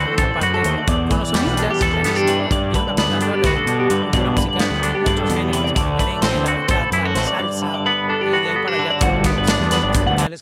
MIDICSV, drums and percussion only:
0, 0, Header, 1, 2, 480
1, 0, Start_track
1, 0, Key_signature, 1, "major"
1, 0, Tempo, 465116
1, 911, Time_signature, 7, 3, 24, 8
1, 10596, End_track
2, 0, Start_track
2, 0, Title_t, "Drums"
2, 184, Note_on_c, 9, 42, 76
2, 186, Note_on_c, 9, 36, 92
2, 287, Note_off_c, 9, 42, 0
2, 289, Note_off_c, 9, 36, 0
2, 428, Note_on_c, 9, 42, 56
2, 531, Note_off_c, 9, 42, 0
2, 664, Note_on_c, 9, 42, 55
2, 768, Note_off_c, 9, 42, 0
2, 904, Note_on_c, 9, 42, 73
2, 905, Note_on_c, 9, 36, 87
2, 1007, Note_off_c, 9, 42, 0
2, 1008, Note_off_c, 9, 36, 0
2, 1142, Note_on_c, 9, 42, 55
2, 1144, Note_on_c, 9, 36, 68
2, 1245, Note_off_c, 9, 42, 0
2, 1247, Note_off_c, 9, 36, 0
2, 1384, Note_on_c, 9, 42, 77
2, 1393, Note_on_c, 9, 38, 101
2, 1487, Note_off_c, 9, 42, 0
2, 1496, Note_off_c, 9, 38, 0
2, 1624, Note_on_c, 9, 42, 58
2, 1728, Note_off_c, 9, 42, 0
2, 1867, Note_on_c, 9, 36, 96
2, 1868, Note_on_c, 9, 42, 80
2, 1878, Note_on_c, 9, 38, 30
2, 1970, Note_off_c, 9, 36, 0
2, 1972, Note_off_c, 9, 42, 0
2, 1981, Note_off_c, 9, 38, 0
2, 2108, Note_on_c, 9, 42, 56
2, 2118, Note_on_c, 9, 38, 30
2, 2212, Note_off_c, 9, 42, 0
2, 2221, Note_off_c, 9, 38, 0
2, 2347, Note_on_c, 9, 42, 53
2, 2451, Note_off_c, 9, 42, 0
2, 2589, Note_on_c, 9, 36, 86
2, 2592, Note_on_c, 9, 42, 70
2, 2692, Note_off_c, 9, 36, 0
2, 2695, Note_off_c, 9, 42, 0
2, 2829, Note_on_c, 9, 36, 65
2, 2832, Note_on_c, 9, 42, 49
2, 2932, Note_off_c, 9, 36, 0
2, 2935, Note_off_c, 9, 42, 0
2, 3068, Note_on_c, 9, 42, 73
2, 3078, Note_on_c, 9, 38, 97
2, 3171, Note_off_c, 9, 42, 0
2, 3181, Note_off_c, 9, 38, 0
2, 3309, Note_on_c, 9, 42, 51
2, 3412, Note_off_c, 9, 42, 0
2, 3547, Note_on_c, 9, 42, 75
2, 3548, Note_on_c, 9, 36, 92
2, 3556, Note_on_c, 9, 38, 32
2, 3650, Note_off_c, 9, 42, 0
2, 3651, Note_off_c, 9, 36, 0
2, 3660, Note_off_c, 9, 38, 0
2, 3790, Note_on_c, 9, 42, 54
2, 3894, Note_off_c, 9, 42, 0
2, 4025, Note_on_c, 9, 42, 52
2, 4128, Note_off_c, 9, 42, 0
2, 4264, Note_on_c, 9, 42, 68
2, 4266, Note_on_c, 9, 36, 93
2, 4367, Note_off_c, 9, 42, 0
2, 4369, Note_off_c, 9, 36, 0
2, 4507, Note_on_c, 9, 36, 65
2, 4507, Note_on_c, 9, 42, 54
2, 4610, Note_off_c, 9, 36, 0
2, 4610, Note_off_c, 9, 42, 0
2, 4741, Note_on_c, 9, 42, 74
2, 4751, Note_on_c, 9, 38, 97
2, 4845, Note_off_c, 9, 42, 0
2, 4854, Note_off_c, 9, 38, 0
2, 4985, Note_on_c, 9, 42, 52
2, 5088, Note_off_c, 9, 42, 0
2, 5223, Note_on_c, 9, 42, 78
2, 5226, Note_on_c, 9, 36, 95
2, 5326, Note_off_c, 9, 42, 0
2, 5329, Note_off_c, 9, 36, 0
2, 5466, Note_on_c, 9, 42, 59
2, 5569, Note_off_c, 9, 42, 0
2, 5710, Note_on_c, 9, 42, 57
2, 5813, Note_off_c, 9, 42, 0
2, 5946, Note_on_c, 9, 36, 91
2, 5948, Note_on_c, 9, 42, 76
2, 6049, Note_off_c, 9, 36, 0
2, 6051, Note_off_c, 9, 42, 0
2, 6185, Note_on_c, 9, 36, 63
2, 6187, Note_on_c, 9, 42, 51
2, 6288, Note_off_c, 9, 36, 0
2, 6290, Note_off_c, 9, 42, 0
2, 6420, Note_on_c, 9, 42, 78
2, 6430, Note_on_c, 9, 38, 101
2, 6523, Note_off_c, 9, 42, 0
2, 6533, Note_off_c, 9, 38, 0
2, 6665, Note_on_c, 9, 42, 51
2, 6768, Note_off_c, 9, 42, 0
2, 6899, Note_on_c, 9, 42, 73
2, 6903, Note_on_c, 9, 36, 93
2, 7002, Note_off_c, 9, 42, 0
2, 7006, Note_off_c, 9, 36, 0
2, 7144, Note_on_c, 9, 42, 56
2, 7247, Note_off_c, 9, 42, 0
2, 7383, Note_on_c, 9, 42, 50
2, 7392, Note_on_c, 9, 38, 29
2, 7486, Note_off_c, 9, 42, 0
2, 7496, Note_off_c, 9, 38, 0
2, 9298, Note_on_c, 9, 42, 91
2, 9301, Note_on_c, 9, 36, 101
2, 9401, Note_off_c, 9, 42, 0
2, 9404, Note_off_c, 9, 36, 0
2, 9537, Note_on_c, 9, 42, 65
2, 9541, Note_on_c, 9, 36, 71
2, 9547, Note_on_c, 9, 38, 31
2, 9640, Note_off_c, 9, 42, 0
2, 9645, Note_off_c, 9, 36, 0
2, 9650, Note_off_c, 9, 38, 0
2, 9778, Note_on_c, 9, 42, 101
2, 9787, Note_on_c, 9, 38, 112
2, 9881, Note_off_c, 9, 42, 0
2, 9890, Note_off_c, 9, 38, 0
2, 10021, Note_on_c, 9, 42, 72
2, 10031, Note_on_c, 9, 38, 32
2, 10125, Note_off_c, 9, 42, 0
2, 10134, Note_off_c, 9, 38, 0
2, 10264, Note_on_c, 9, 36, 100
2, 10264, Note_on_c, 9, 42, 97
2, 10367, Note_off_c, 9, 42, 0
2, 10368, Note_off_c, 9, 36, 0
2, 10509, Note_on_c, 9, 42, 66
2, 10596, Note_off_c, 9, 42, 0
2, 10596, End_track
0, 0, End_of_file